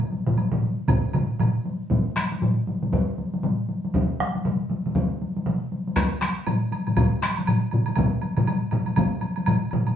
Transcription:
0.03 taiko high
0.12 taiko high
0.27 taiko low-mid, taiko mid
0.38 taiko high, high woodblock
0.52 taiko low-mid, taiko mid, taiko high
0.63 taiko high
0.78 taiko high
0.88 taiko, taiko low-mid, taiko mid, taiko high, high woodblock
1.04 taiko high
1.13 taiko low-mid, taiko mid, taiko high, high woodblock
1.40 taiko low-mid, taiko mid, taiko high, high woodblock
1.55 taiko high
1.65 taiko high
1.81 taiko high
1.91 taiko, taiko low-mid, taiko high
2.16 taiko rim, taiko high
2.32 taiko high
2.42 taiko low-mid, taiko high
2.67 taiko low-mid, taiko high
2.83 taiko low-mid, taiko high
2.93 taiko, taiko high
3.18 taiko high
3.34 taiko high
3.43 taiko low-mid, taiko high
3.69 taiko high
3.85 taiko high
3.94 taiko, taiko mid, taiko high
4.20 taiko rim, taiko high
4.35 taiko high
4.45 taiko mid, taiko high
4.70 taiko mid, taiko high
4.86 taiko mid, taiko high
4.95 taiko, taiko high
5.22 taiko high
5.37 taiko high
5.46 taiko mid, taiko high
5.72 taiko high
5.87 taiko high
5.96 taiko rim, taiko, taiko high, high woodblock
6.21 taiko rim, taiko high, high woodblock
6.47 taiko low-mid, taiko high, high woodblock
6.72 taiko high, high woodblock
6.87 taiko low-mid, taiko high, high woodblock
6.97 taiko, taiko low-mid, taiko high, high woodblock
7.22 taiko rim, taiko high, high woodblock
7.37 taiko high, high woodblock
7.47 taiko low-mid, taiko high, high woodblock
7.71 taiko low-mid, taiko high, high woodblock
7.86 taiko high, high woodblock
7.96 taiko, taiko low-mid, taiko mid, taiko high, high woodblock
8.22 taiko high, high woodblock
8.37 taiko low-mid, taiko mid, taiko high, high woodblock
8.47 taiko high, high woodblock
8.71 taiko low-mid, taiko mid, taiko high, high woodblock
8.86 taiko high, high woodblock
8.96 taiko, taiko low-mid, taiko mid, taiko high, high woodblock
9.21 taiko high, high woodblock
9.36 taiko high, high woodblock
9.46 taiko low-mid, taiko mid, taiko high, high woodblock
9.71 taiko low-mid, taiko mid, taiko high, high woodblock
9.87 taiko high, high woodblock

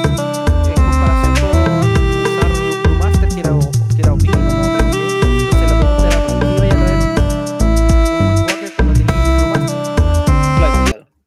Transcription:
Already playing: E4
0.04 D2 C3 E3 G3 E4, cross-stick, shaker
0.17 D4, shaker
0.34 shaker
0.47 E2, kick, cross-stick, shaker
0.64 shaker
0.76 D2 C4, kick, shaker
0.92 shaker
1.07 kick
1.23 C2, shaker
1.36 D4, clap, shaker
1.53 E2 E4, shaker
1.66 E2 B2 E3 G3 E4, cross-stick
1.82 G4, mid tom, shaker
1.95 B2 E3 G3 E4, kick, cross-stick, shaker
2.12 shaker
2.25 cross-stick, shaker
2.41 D2 B2 E3 G3 E4, kick, cross-stick, shaker
2.55 shaker
2.71 shaker
2.85 E2, kick, cross-stick
3.01 shaker
3.14 kick, high tom, shaker
3.30 high tom, shaker
3.44 D2, mid tom, shaker
3.60 mid tom, shaker
3.73 mid tom, shaker
3.90 mid tom, shaker
4.03 F#1 B2 E3 G3 E4, floor tom, shaker
4.20 floor tom, shaker
4.27 G4
4.33 G1 B2 E3 G3 D4 E4, kick, cross-stick, shaker
4.49 shaker
4.63 shaker
4.79 A1 B2 E3 G3 D4, cross-stick, shaker
4.92 G4, shaker
5.09 shaker
5.22 B1, kick, cross-stick, shaker
5.39 shaker
5.51 A1 E4, kick, shaker
5.68 shaker
5.82 D4, kick
5.98 G1, shaker
6.11 clap, shaker
6.28 B1, shaker
6.41 B2 E3 G3 D4, cross-stick
6.57 F#1, mid tom, shaker
6.71 G1 B2 E3 G3 D4 E4, kick, cross-stick, shaker
6.87 shaker
7.01 shaker
7.17 G1 B2 E3 G3 D4, kick, cross-stick, shaker
7.30 shaker
7.47 shaker
7.60 A1 E4, shaker
7.76 shaker
7.89 kick, shaker
8.05 shaker
8.19 G1
8.37 shaker
8.48 clap, shaker
8.66 shaker
8.78 B1 B2 E3 G3 D4, cross-stick
8.95 mid tom, shaker
9.08 C2 C3 E3 G3 E4, kick, cross-stick, shaker
9.25 shaker
9.38 shaker
9.54 D2 C3 E3 G3 E4, cross-stick, shaker
9.68 D4, shaker
9.84 shaker
9.97 E2, kick, cross-stick, shaker
10.14 shaker
10.27 D2 C4, kick, shaker
10.43 shaker
10.57 kick
10.73 C2, shaker
10.86 G4, clap, shaker

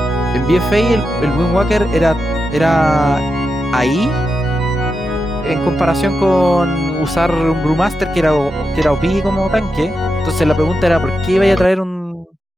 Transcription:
Already playing: B1 B2
0.08 G#4
0.24 G#5
0.41 G#4
0.46 B3
0.57 D#4 G#5
0.74 D#5
0.82 B3
0.90 D#4 G#5
1.04 A#1 A#2 C#5
1.17 C#4
1.21 F4
1.37 C#5
1.53 F4
1.69 A#5
1.85 C#4 F4
2.01 A#5
2.17 C#5
2.25 C#4
2.34 A#5
2.49 C#2 C#3 C#5
2.62 C#4 F4
2.81 C#5
2.97 F4
3.13 A#5
3.30 F4
3.34 C#4
3.46 A#5
3.62 C#5
3.70 C#4
3.78 A#5
3.94 B1 B2 D#5
4.06 D#4 F#4
4.27 D#5
4.43 F#4
4.60 B5
4.76 F#4
4.80 D#4
4.91 G#1 G#2 D#5
5.05 D#4 G#4
5.26 D#5
5.42 C#2 C#3 F5
5.55 C#4 G#4
5.75 F5
5.92 G#4
6.09 C#6
6.26 G#4
6.30 C#4
6.43 C#6
6.59 F5
6.67 C#4
6.75 C#6
6.92 F#1 F#2 C#5
7.04 C#4 F#4
7.17 C#5
7.28 A#5
7.41 C#5
7.53 C#4 F#4
7.65 C#5
7.77 C#4 A#5
7.90 C#5
8.02 C#4 F#4
8.14 C#5
8.26 C#4 A#5
8.38 C#1 C#2 C#5
8.50 B3 F4
8.63 C#5
8.75 B5
8.87 C#5
8.99 B3 F4
9.12 C#5
9.24 B3 B5
9.36 C#5
9.48 B3 F4
9.60 C#5
9.72 B3 B5
9.83 F#1 F#2 C#5
9.95 A#3 F#4
10.08 C#5
10.19 A#5
10.32 C#5
10.44 A#3 F#4
10.56 C#5
10.69 A#3 A#5
10.82 C#5
10.92 A#3 F#4
11.05 C#5
11.17 A#3 A#5
11.28 A#1 A#2 C#5
11.41 C#4 F#4
11.53 C#5

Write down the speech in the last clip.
en BFA el, el Wind Walker era, era ahí en comparación con usar un Brewmaster que era, que era OP como tanque. Entonces la pregunta era, ¿por qué iba a traer un,